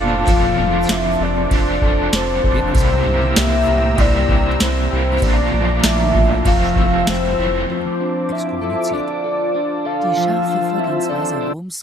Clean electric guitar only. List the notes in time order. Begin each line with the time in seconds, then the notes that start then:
Already playing: F3 C4 D4 A4
0.27 F3
0.58 D4
0.89 C4
1.20 A4
1.51 D4
1.82 A4
2.13 D4
2.44 A4
2.75 C3
3.06 E4
3.37 A#3
3.67 G4
3.98 E4
4.29 G4
4.60 E4
4.91 G4
5.21 A#2
5.53 D4
5.84 A3
6.14 F4
6.46 F3
6.77 E4
7.08 C4
7.38 E4
7.69 F3
8.00 D4
8.30 C4
8.61 A4
8.93 D4
9.24 A4
9.54 D4
9.85 A4
10.17 F3
10.48 D4
10.78 C4
11.09 A4
11.41 D4